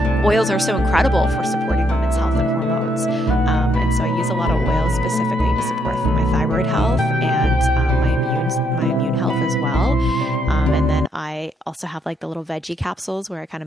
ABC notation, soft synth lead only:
X:1
M:4/4
L:1/8
Q:"Swing 16ths" 1/4=65
K:Clyd
V:1 name="Soft synth lead"
a g3 e3 f | b6 e g- | g3 z b c'3 |]